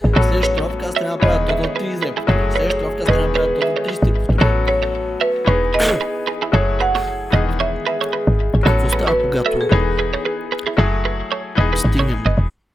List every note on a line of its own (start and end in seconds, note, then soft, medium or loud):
0.00 0.14 D#3 medium
0.00 0.12 E3 medium
0.00 0.15 G#3 medium
0.00 0.13 B3 medium
0.00 0.15 B3 medium
0.00 0.15 G#4 medium
0.00 0.19 E5 loud
0.04 0.14 G#1 medium
0.13 0.92 A1 loud
0.13 1.19 F#3 medium
0.13 1.21 A3 medium
0.13 1.20 B3 medium
0.13 1.21 C#4 medium
0.13 1.20 C#4 medium
0.13 1.21 F#4 medium
0.13 0.27 F#4 medium
0.13 0.26 A4 medium
0.13 0.41 C#5 loud
0.18 1.21 A4 medium
0.43 0.54 G#4 medium
0.43 0.53 B4 medium
0.43 0.95 C#5 medium
0.58 0.66 A4 medium
0.58 0.66 C#5 medium
0.96 1.23 C#5 medium
0.96 1.07 C#5 medium
0.96 1.06 E5 medium
1.20 1.67 E1 loud
1.20 2.27 D#3 medium
1.20 2.25 E3 medium
1.20 2.27 G#3 medium
1.20 2.26 B3 medium
1.20 2.27 B3 medium
1.20 4.38 G#4 medium
1.20 1.33 G#4 medium
1.20 1.33 C#5 medium
1.20 1.34 D#5 loud
1.25 2.28 G#4 medium
1.49 1.60 G#4 medium
1.49 1.59 B4 medium
1.49 2.25 E5 loud
1.64 1.72 A4 medium
1.64 1.72 C#5 medium
1.76 1.86 G#4 medium
1.76 1.86 B4 medium
2.02 2.13 G#4 medium
2.02 2.12 B4 medium
2.17 2.26 E4 medium
2.17 2.25 G#4 medium
2.27 3.04 F#1 loud
2.27 3.07 F#3 medium
2.27 3.08 A3 medium
2.27 3.07 A3 medium
2.27 3.07 E4 medium
2.27 3.08 E4 medium
2.27 2.39 F#4 medium
2.27 3.09 G#4 medium
2.27 2.39 A4 medium
2.27 2.53 C#5 loud
2.55 2.66 G#4 medium
2.55 2.66 B4 medium
2.55 3.05 C#5 medium
2.70 2.79 A4 medium
2.70 2.78 C#5 medium
3.06 3.53 E1 loud
3.06 4.39 D#3 medium
3.06 4.37 E3 medium
3.06 4.40 G#3 medium
3.06 4.38 B3 medium
3.06 4.39 B3 medium
3.06 3.34 B4 medium
3.06 3.19 B4 medium
3.06 3.19 D#5 medium
3.11 4.39 G#4 medium
3.35 3.46 G#4 medium
3.35 3.60 B4 loud
3.35 3.45 C#5 loud
3.62 3.72 G#4 medium
3.62 3.72 B4 medium
3.62 4.43 E5 loud
3.76 3.85 A4 medium
3.76 3.85 C#5 medium
3.88 4.07 G#4 medium
3.88 4.07 B4 medium
4.02 4.25 G#1 medium
4.29 4.39 G#1 medium
4.38 5.17 A1 loud
4.38 5.44 F#3 medium
4.38 5.46 A3 medium
4.38 5.44 B3 medium
4.38 5.46 C#4 medium
4.38 5.45 C#4 medium
4.38 5.46 F#4 medium
4.38 4.52 F#4 medium
4.38 4.51 A4 medium
4.38 4.53 C#5 loud
4.43 5.46 A4 medium
4.68 4.78 G#4 medium
4.68 4.78 B4 medium
4.68 5.22 C#5 loud
4.83 4.91 A4 medium
4.83 4.91 C#5 medium
5.21 5.45 B4 medium
5.21 5.32 C#5 medium
5.21 5.31 E5 medium
5.44 5.92 E1 loud
5.44 6.50 E3 medium
5.44 6.52 E3 medium
5.44 6.51 B3 medium
5.44 6.52 D#4 medium
5.44 6.51 D#4 medium
5.44 6.52 G#4 medium
5.44 5.58 G#4 medium
5.44 5.59 B4 loud
5.44 5.58 C#5 medium
5.49 6.52 G#4 medium
5.74 5.85 G#4 medium
5.74 5.84 B4 medium
5.74 6.56 D#5 loud
5.89 5.97 A4 medium
5.89 5.97 C#5 medium
6.01 6.11 G#4 medium
6.01 6.11 B4 medium
6.27 6.38 G#4 medium
6.27 6.37 B4 medium
6.42 6.51 E4 medium
6.42 6.50 G#4 medium
6.52 7.29 F#1 loud
6.52 7.32 F#3 medium
6.52 7.33 A3 medium
6.52 7.32 A3 medium
6.52 7.32 E4 medium
6.52 7.33 E4 medium
6.52 6.64 F#4 medium
6.52 7.32 G#4 medium
6.52 7.33 G#4 medium
6.52 6.64 A4 medium
6.52 6.66 C#5 loud
6.80 6.91 G#4 medium
6.80 6.90 B4 medium
6.80 7.56 F#5 loud
6.95 7.04 A4 medium
6.95 7.03 C#5 medium
7.30 7.78 E1 loud
7.30 8.63 D#3 medium
7.30 8.62 E3 medium
7.30 8.64 G#3 medium
7.30 8.63 B3 medium
7.30 8.64 B3 medium
7.30 8.64 G#4 medium
7.30 7.44 B4 medium
7.30 7.43 D#5 medium
7.35 8.64 G#4 medium
7.60 7.70 G#4 medium
7.60 7.70 C#5 medium
7.60 7.86 E5 loud
7.86 7.97 G#4 medium
7.86 7.96 B4 medium
7.86 8.36 E5 loud
8.01 8.10 A4 medium
8.01 8.09 C#5 medium
8.13 8.32 G#4 medium
8.13 8.31 B4 medium
8.27 8.49 G#1 loud
8.54 8.64 G#1 medium
8.63 9.41 A1 loud
8.63 9.68 F#3 medium
8.63 9.71 A3 medium
8.63 9.69 B3 medium
8.63 9.71 C#4 medium
8.63 9.70 C#4 medium
8.63 9.71 F#4 medium
8.63 8.77 F#4 medium
8.63 8.76 A4 medium
8.63 9.04 C#5 loud
8.68 9.71 A4 medium
8.93 9.03 G#4 medium
8.93 9.03 B4 medium
9.07 9.16 A4 medium
9.07 9.47 B4 loud
9.07 9.15 C#5 medium
9.46 9.59 A4 medium
9.46 9.56 C#5 medium
9.46 9.56 E5 medium
9.61 10.48 G#4 medium
9.69 10.16 E1 loud
9.69 10.75 E3 medium
9.69 10.77 E3 medium
9.69 10.75 B3 medium
9.69 10.77 D#4 medium
9.69 10.76 D#4 medium
9.69 10.77 G#4 medium
9.69 9.82 C#5 medium
9.73 9.83 G#4 medium
9.73 10.77 G#4 medium
9.99 10.09 G#4 medium
9.99 10.09 B4 medium
10.13 10.22 A4 medium
10.13 10.22 C#5 medium
10.25 10.36 G#4 medium
10.25 10.35 B4 medium
10.52 10.63 G#4 medium
10.52 10.62 B4 medium
10.67 10.75 E4 medium
10.67 10.75 G#4 medium
10.77 11.23 F#1 loud
10.77 11.57 F#3 medium
10.77 11.57 A3 medium
10.77 11.58 E4 medium
10.77 10.89 F#4 medium
10.77 11.58 G#4 medium
10.77 10.88 A4 loud
11.05 11.16 G#4 medium
11.05 11.15 B4 medium
11.32 11.42 A4 medium
11.32 11.42 C#5 medium
11.55 11.80 E1 loud
11.55 12.50 E3 medium
11.55 12.50 B3 medium
11.55 12.50 D#4 medium
11.55 11.69 B4 medium
11.55 11.68 D#5 medium
11.60 12.37 G#4 medium
11.73 11.81 G#4 medium
11.73 11.81 B4 medium
11.84 12.19 G#1 medium
11.99 12.08 A4 medium
11.99 12.07 C#5 medium
12.25 12.35 F#1 medium
12.25 12.35 B4 medium
12.25 12.34 D#5 medium
12.37 12.50 E1 loud